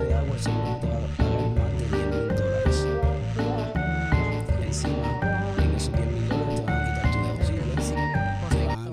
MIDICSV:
0, 0, Header, 1, 6, 480
1, 0, Start_track
1, 0, Key_signature, -2, "minor"
1, 0, Tempo, 365186
1, 141, Time_signature, 4, 2, 24, 8
1, 11502, End_track
2, 0, Start_track
2, 0, Title_t, "Clarinet"
2, 0, Program_c, 0, 71
2, 2526, Note_on_c, 0, 67, 95
2, 2768, Note_off_c, 0, 67, 0
2, 2778, Note_on_c, 0, 70, 80
2, 3009, Note_on_c, 0, 72, 87
2, 3028, Note_off_c, 0, 70, 0
2, 3488, Note_on_c, 0, 67, 103
2, 3507, Note_off_c, 0, 72, 0
2, 3961, Note_off_c, 0, 67, 0
2, 4940, Note_on_c, 0, 78, 89
2, 5425, Note_on_c, 0, 84, 79
2, 5444, Note_off_c, 0, 78, 0
2, 5657, Note_off_c, 0, 84, 0
2, 6621, Note_on_c, 0, 82, 75
2, 6850, Note_off_c, 0, 82, 0
2, 6858, Note_on_c, 0, 79, 84
2, 7093, Note_off_c, 0, 79, 0
2, 8780, Note_on_c, 0, 78, 90
2, 9246, Note_off_c, 0, 78, 0
2, 9265, Note_on_c, 0, 84, 88
2, 9496, Note_off_c, 0, 84, 0
2, 10461, Note_on_c, 0, 82, 89
2, 10702, Note_on_c, 0, 79, 93
2, 10721, Note_off_c, 0, 82, 0
2, 10934, Note_off_c, 0, 79, 0
2, 11428, Note_on_c, 0, 82, 95
2, 11502, Note_off_c, 0, 82, 0
2, 11502, End_track
3, 0, Start_track
3, 0, Title_t, "Clean electric guitar"
3, 0, Program_c, 1, 27
3, 601, Note_on_c, 1, 62, 92
3, 610, Note_on_c, 1, 66, 68
3, 616, Note_on_c, 1, 69, 93
3, 948, Note_off_c, 1, 62, 0
3, 950, Note_off_c, 1, 66, 0
3, 955, Note_off_c, 1, 69, 0
3, 1560, Note_on_c, 1, 62, 82
3, 1566, Note_on_c, 1, 66, 80
3, 1573, Note_on_c, 1, 69, 93
3, 1908, Note_off_c, 1, 62, 0
3, 1911, Note_off_c, 1, 66, 0
3, 1914, Note_off_c, 1, 69, 0
3, 2539, Note_on_c, 1, 62, 73
3, 2544, Note_on_c, 1, 67, 73
3, 2555, Note_on_c, 1, 70, 74
3, 2877, Note_off_c, 1, 62, 0
3, 2881, Note_off_c, 1, 67, 0
3, 2882, Note_off_c, 1, 70, 0
3, 3487, Note_on_c, 1, 62, 73
3, 3497, Note_on_c, 1, 67, 61
3, 3501, Note_on_c, 1, 70, 80
3, 3833, Note_off_c, 1, 62, 0
3, 3834, Note_off_c, 1, 67, 0
3, 3838, Note_off_c, 1, 70, 0
3, 4456, Note_on_c, 1, 62, 89
3, 4464, Note_on_c, 1, 66, 66
3, 4465, Note_on_c, 1, 69, 96
3, 4797, Note_off_c, 1, 62, 0
3, 4798, Note_off_c, 1, 66, 0
3, 4800, Note_off_c, 1, 69, 0
3, 5418, Note_on_c, 1, 62, 65
3, 5427, Note_on_c, 1, 66, 53
3, 5427, Note_on_c, 1, 69, 77
3, 5758, Note_off_c, 1, 62, 0
3, 5759, Note_off_c, 1, 66, 0
3, 5762, Note_off_c, 1, 69, 0
3, 6364, Note_on_c, 1, 62, 88
3, 6372, Note_on_c, 1, 67, 74
3, 6380, Note_on_c, 1, 70, 89
3, 6710, Note_off_c, 1, 62, 0
3, 6714, Note_off_c, 1, 67, 0
3, 6716, Note_off_c, 1, 70, 0
3, 7321, Note_on_c, 1, 62, 82
3, 7331, Note_on_c, 1, 67, 82
3, 7339, Note_on_c, 1, 70, 92
3, 7668, Note_off_c, 1, 62, 0
3, 7673, Note_off_c, 1, 67, 0
3, 7675, Note_off_c, 1, 70, 0
3, 8296, Note_on_c, 1, 62, 90
3, 8302, Note_on_c, 1, 66, 77
3, 8308, Note_on_c, 1, 69, 93
3, 8635, Note_off_c, 1, 62, 0
3, 8638, Note_off_c, 1, 66, 0
3, 8641, Note_off_c, 1, 69, 0
3, 9257, Note_on_c, 1, 62, 73
3, 9264, Note_on_c, 1, 66, 65
3, 9269, Note_on_c, 1, 72, 78
3, 9595, Note_off_c, 1, 62, 0
3, 9599, Note_off_c, 1, 66, 0
3, 9601, Note_off_c, 1, 72, 0
3, 10219, Note_on_c, 1, 62, 92
3, 10225, Note_on_c, 1, 67, 84
3, 10232, Note_on_c, 1, 70, 103
3, 10556, Note_off_c, 1, 62, 0
3, 10559, Note_off_c, 1, 67, 0
3, 10563, Note_off_c, 1, 70, 0
3, 11192, Note_on_c, 1, 62, 88
3, 11201, Note_on_c, 1, 67, 81
3, 11208, Note_on_c, 1, 70, 95
3, 11502, Note_off_c, 1, 62, 0
3, 11502, Note_off_c, 1, 67, 0
3, 11502, Note_off_c, 1, 70, 0
3, 11502, End_track
4, 0, Start_track
4, 0, Title_t, "Picked electric bass"
4, 0, Program_c, 2, 34
4, 128, Note_on_c, 2, 38, 86
4, 325, Note_off_c, 2, 38, 0
4, 373, Note_on_c, 2, 33, 90
4, 953, Note_off_c, 2, 33, 0
4, 1091, Note_on_c, 2, 38, 88
4, 1480, Note_off_c, 2, 38, 0
4, 1573, Note_on_c, 2, 33, 100
4, 1961, Note_off_c, 2, 33, 0
4, 2055, Note_on_c, 2, 31, 95
4, 2251, Note_off_c, 2, 31, 0
4, 2287, Note_on_c, 2, 38, 96
4, 2870, Note_off_c, 2, 38, 0
4, 3021, Note_on_c, 2, 31, 89
4, 3407, Note_off_c, 2, 31, 0
4, 3499, Note_on_c, 2, 38, 100
4, 3885, Note_off_c, 2, 38, 0
4, 3984, Note_on_c, 2, 38, 94
4, 4176, Note_off_c, 2, 38, 0
4, 4216, Note_on_c, 2, 33, 92
4, 4795, Note_off_c, 2, 33, 0
4, 4931, Note_on_c, 2, 38, 97
4, 5320, Note_off_c, 2, 38, 0
4, 5416, Note_on_c, 2, 33, 96
4, 5803, Note_off_c, 2, 33, 0
4, 5894, Note_on_c, 2, 31, 85
4, 6090, Note_off_c, 2, 31, 0
4, 6144, Note_on_c, 2, 38, 97
4, 6720, Note_off_c, 2, 38, 0
4, 6862, Note_on_c, 2, 31, 91
4, 7246, Note_off_c, 2, 31, 0
4, 7339, Note_on_c, 2, 38, 103
4, 7724, Note_off_c, 2, 38, 0
4, 7809, Note_on_c, 2, 38, 94
4, 8007, Note_off_c, 2, 38, 0
4, 8062, Note_on_c, 2, 33, 97
4, 8638, Note_off_c, 2, 33, 0
4, 8790, Note_on_c, 2, 38, 97
4, 9171, Note_off_c, 2, 38, 0
4, 9259, Note_on_c, 2, 33, 102
4, 9644, Note_off_c, 2, 33, 0
4, 9738, Note_on_c, 2, 31, 94
4, 9931, Note_off_c, 2, 31, 0
4, 9995, Note_on_c, 2, 38, 100
4, 10565, Note_off_c, 2, 38, 0
4, 10717, Note_on_c, 2, 31, 89
4, 11095, Note_off_c, 2, 31, 0
4, 11186, Note_on_c, 2, 38, 98
4, 11502, Note_off_c, 2, 38, 0
4, 11502, End_track
5, 0, Start_track
5, 0, Title_t, "Two-headed folk drums"
5, 127, Note_on_c, 9, 36, 84
5, 258, Note_off_c, 9, 36, 0
5, 601, Note_on_c, 9, 37, 84
5, 732, Note_off_c, 9, 37, 0
5, 1575, Note_on_c, 9, 36, 87
5, 1576, Note_on_c, 9, 37, 82
5, 1706, Note_off_c, 9, 36, 0
5, 1707, Note_off_c, 9, 37, 0
5, 2057, Note_on_c, 9, 36, 84
5, 2188, Note_off_c, 9, 36, 0
5, 2538, Note_on_c, 9, 37, 82
5, 2669, Note_off_c, 9, 37, 0
5, 3023, Note_on_c, 9, 37, 72
5, 3155, Note_off_c, 9, 37, 0
5, 3498, Note_on_c, 9, 36, 87
5, 3498, Note_on_c, 9, 37, 83
5, 3630, Note_off_c, 9, 36, 0
5, 3630, Note_off_c, 9, 37, 0
5, 3979, Note_on_c, 9, 36, 80
5, 4111, Note_off_c, 9, 36, 0
5, 4455, Note_on_c, 9, 37, 84
5, 4586, Note_off_c, 9, 37, 0
5, 4939, Note_on_c, 9, 37, 69
5, 5070, Note_off_c, 9, 37, 0
5, 5413, Note_on_c, 9, 37, 82
5, 5417, Note_on_c, 9, 36, 83
5, 5545, Note_off_c, 9, 37, 0
5, 5548, Note_off_c, 9, 36, 0
5, 5896, Note_on_c, 9, 36, 81
5, 6027, Note_off_c, 9, 36, 0
5, 6369, Note_on_c, 9, 37, 84
5, 6501, Note_off_c, 9, 37, 0
5, 6863, Note_on_c, 9, 37, 72
5, 6994, Note_off_c, 9, 37, 0
5, 7338, Note_on_c, 9, 36, 82
5, 7342, Note_on_c, 9, 37, 86
5, 7469, Note_off_c, 9, 36, 0
5, 7473, Note_off_c, 9, 37, 0
5, 7815, Note_on_c, 9, 36, 84
5, 7947, Note_off_c, 9, 36, 0
5, 8290, Note_on_c, 9, 37, 92
5, 8422, Note_off_c, 9, 37, 0
5, 8778, Note_on_c, 9, 37, 75
5, 8910, Note_off_c, 9, 37, 0
5, 9250, Note_on_c, 9, 37, 88
5, 9258, Note_on_c, 9, 36, 83
5, 9382, Note_off_c, 9, 37, 0
5, 9389, Note_off_c, 9, 36, 0
5, 9742, Note_on_c, 9, 36, 77
5, 9874, Note_off_c, 9, 36, 0
5, 10217, Note_on_c, 9, 37, 87
5, 10349, Note_off_c, 9, 37, 0
5, 11188, Note_on_c, 9, 37, 86
5, 11189, Note_on_c, 9, 36, 84
5, 11320, Note_off_c, 9, 36, 0
5, 11320, Note_off_c, 9, 37, 0
5, 11502, End_track
6, 0, Start_track
6, 0, Title_t, "Drums"
6, 133, Note_on_c, 9, 56, 105
6, 133, Note_on_c, 9, 63, 34
6, 135, Note_on_c, 9, 74, 69
6, 264, Note_off_c, 9, 56, 0
6, 264, Note_off_c, 9, 63, 0
6, 266, Note_off_c, 9, 74, 0
6, 614, Note_on_c, 9, 63, 82
6, 617, Note_on_c, 9, 73, 66
6, 746, Note_off_c, 9, 63, 0
6, 749, Note_off_c, 9, 73, 0
6, 858, Note_on_c, 9, 73, 72
6, 989, Note_off_c, 9, 73, 0
6, 1091, Note_on_c, 9, 56, 81
6, 1093, Note_on_c, 9, 63, 34
6, 1093, Note_on_c, 9, 64, 80
6, 1099, Note_on_c, 9, 74, 69
6, 1223, Note_off_c, 9, 56, 0
6, 1225, Note_off_c, 9, 63, 0
6, 1225, Note_off_c, 9, 64, 0
6, 1231, Note_off_c, 9, 74, 0
6, 1572, Note_on_c, 9, 63, 80
6, 1572, Note_on_c, 9, 64, 72
6, 1583, Note_on_c, 9, 66, 68
6, 1586, Note_on_c, 9, 73, 69
6, 1703, Note_off_c, 9, 63, 0
6, 1703, Note_off_c, 9, 64, 0
6, 1714, Note_off_c, 9, 66, 0
6, 1717, Note_off_c, 9, 73, 0
6, 1820, Note_on_c, 9, 73, 64
6, 1952, Note_off_c, 9, 73, 0
6, 2057, Note_on_c, 9, 56, 105
6, 2058, Note_on_c, 9, 63, 32
6, 2070, Note_on_c, 9, 74, 76
6, 2189, Note_off_c, 9, 56, 0
6, 2189, Note_off_c, 9, 63, 0
6, 2201, Note_off_c, 9, 74, 0
6, 2537, Note_on_c, 9, 63, 89
6, 2548, Note_on_c, 9, 73, 72
6, 2668, Note_off_c, 9, 63, 0
6, 2679, Note_off_c, 9, 73, 0
6, 2783, Note_on_c, 9, 73, 70
6, 2915, Note_off_c, 9, 73, 0
6, 3024, Note_on_c, 9, 63, 35
6, 3024, Note_on_c, 9, 64, 79
6, 3025, Note_on_c, 9, 74, 69
6, 3038, Note_on_c, 9, 56, 77
6, 3155, Note_off_c, 9, 63, 0
6, 3155, Note_off_c, 9, 64, 0
6, 3157, Note_off_c, 9, 74, 0
6, 3169, Note_off_c, 9, 56, 0
6, 3499, Note_on_c, 9, 66, 69
6, 3501, Note_on_c, 9, 63, 80
6, 3501, Note_on_c, 9, 64, 72
6, 3509, Note_on_c, 9, 73, 69
6, 3631, Note_off_c, 9, 66, 0
6, 3632, Note_off_c, 9, 63, 0
6, 3632, Note_off_c, 9, 64, 0
6, 3641, Note_off_c, 9, 73, 0
6, 3754, Note_on_c, 9, 73, 68
6, 3885, Note_off_c, 9, 73, 0
6, 3977, Note_on_c, 9, 56, 113
6, 3981, Note_on_c, 9, 63, 34
6, 3993, Note_on_c, 9, 74, 76
6, 4108, Note_off_c, 9, 56, 0
6, 4113, Note_off_c, 9, 63, 0
6, 4124, Note_off_c, 9, 74, 0
6, 4461, Note_on_c, 9, 63, 88
6, 4467, Note_on_c, 9, 73, 66
6, 4593, Note_off_c, 9, 63, 0
6, 4598, Note_off_c, 9, 73, 0
6, 4708, Note_on_c, 9, 73, 74
6, 4839, Note_off_c, 9, 73, 0
6, 4926, Note_on_c, 9, 63, 33
6, 4926, Note_on_c, 9, 64, 86
6, 4943, Note_on_c, 9, 56, 83
6, 4953, Note_on_c, 9, 74, 70
6, 5058, Note_off_c, 9, 63, 0
6, 5058, Note_off_c, 9, 64, 0
6, 5074, Note_off_c, 9, 56, 0
6, 5085, Note_off_c, 9, 74, 0
6, 5417, Note_on_c, 9, 66, 71
6, 5420, Note_on_c, 9, 63, 79
6, 5420, Note_on_c, 9, 64, 73
6, 5431, Note_on_c, 9, 73, 75
6, 5548, Note_off_c, 9, 66, 0
6, 5551, Note_off_c, 9, 63, 0
6, 5551, Note_off_c, 9, 64, 0
6, 5562, Note_off_c, 9, 73, 0
6, 5674, Note_on_c, 9, 73, 72
6, 5805, Note_off_c, 9, 73, 0
6, 5898, Note_on_c, 9, 56, 108
6, 5907, Note_on_c, 9, 63, 33
6, 5911, Note_on_c, 9, 74, 74
6, 6029, Note_off_c, 9, 56, 0
6, 6038, Note_off_c, 9, 63, 0
6, 6042, Note_off_c, 9, 74, 0
6, 6379, Note_on_c, 9, 73, 66
6, 6390, Note_on_c, 9, 63, 85
6, 6510, Note_off_c, 9, 73, 0
6, 6522, Note_off_c, 9, 63, 0
6, 6617, Note_on_c, 9, 73, 73
6, 6748, Note_off_c, 9, 73, 0
6, 6856, Note_on_c, 9, 56, 84
6, 6863, Note_on_c, 9, 74, 67
6, 6865, Note_on_c, 9, 63, 34
6, 6865, Note_on_c, 9, 64, 81
6, 6987, Note_off_c, 9, 56, 0
6, 6995, Note_off_c, 9, 74, 0
6, 6997, Note_off_c, 9, 63, 0
6, 6997, Note_off_c, 9, 64, 0
6, 7337, Note_on_c, 9, 66, 67
6, 7338, Note_on_c, 9, 73, 70
6, 7345, Note_on_c, 9, 63, 81
6, 7345, Note_on_c, 9, 64, 76
6, 7468, Note_off_c, 9, 66, 0
6, 7469, Note_off_c, 9, 73, 0
6, 7477, Note_off_c, 9, 63, 0
6, 7477, Note_off_c, 9, 64, 0
6, 7588, Note_on_c, 9, 73, 67
6, 7720, Note_off_c, 9, 73, 0
6, 7806, Note_on_c, 9, 56, 107
6, 7824, Note_on_c, 9, 63, 34
6, 7824, Note_on_c, 9, 74, 72
6, 7937, Note_off_c, 9, 56, 0
6, 7955, Note_off_c, 9, 63, 0
6, 7955, Note_off_c, 9, 74, 0
6, 8296, Note_on_c, 9, 63, 82
6, 8300, Note_on_c, 9, 73, 69
6, 8427, Note_off_c, 9, 63, 0
6, 8431, Note_off_c, 9, 73, 0
6, 8548, Note_on_c, 9, 73, 75
6, 8680, Note_off_c, 9, 73, 0
6, 8777, Note_on_c, 9, 63, 36
6, 8777, Note_on_c, 9, 64, 77
6, 8779, Note_on_c, 9, 56, 86
6, 8799, Note_on_c, 9, 74, 71
6, 8908, Note_off_c, 9, 63, 0
6, 8908, Note_off_c, 9, 64, 0
6, 8911, Note_off_c, 9, 56, 0
6, 8930, Note_off_c, 9, 74, 0
6, 9253, Note_on_c, 9, 63, 88
6, 9268, Note_on_c, 9, 73, 72
6, 9385, Note_off_c, 9, 63, 0
6, 9399, Note_off_c, 9, 73, 0
6, 9507, Note_on_c, 9, 73, 65
6, 9638, Note_off_c, 9, 73, 0
6, 9739, Note_on_c, 9, 56, 105
6, 9743, Note_on_c, 9, 63, 35
6, 9752, Note_on_c, 9, 74, 73
6, 9870, Note_off_c, 9, 56, 0
6, 9874, Note_off_c, 9, 63, 0
6, 9883, Note_off_c, 9, 74, 0
6, 10222, Note_on_c, 9, 63, 87
6, 10230, Note_on_c, 9, 73, 67
6, 10354, Note_off_c, 9, 63, 0
6, 10362, Note_off_c, 9, 73, 0
6, 10473, Note_on_c, 9, 73, 72
6, 10605, Note_off_c, 9, 73, 0
6, 10698, Note_on_c, 9, 56, 84
6, 10711, Note_on_c, 9, 63, 34
6, 10711, Note_on_c, 9, 64, 77
6, 10718, Note_on_c, 9, 74, 74
6, 10830, Note_off_c, 9, 56, 0
6, 10843, Note_off_c, 9, 63, 0
6, 10843, Note_off_c, 9, 64, 0
6, 10849, Note_off_c, 9, 74, 0
6, 11183, Note_on_c, 9, 63, 86
6, 11187, Note_on_c, 9, 66, 70
6, 11193, Note_on_c, 9, 73, 74
6, 11314, Note_off_c, 9, 63, 0
6, 11318, Note_off_c, 9, 66, 0
6, 11325, Note_off_c, 9, 73, 0
6, 11429, Note_on_c, 9, 73, 66
6, 11502, Note_off_c, 9, 73, 0
6, 11502, End_track
0, 0, End_of_file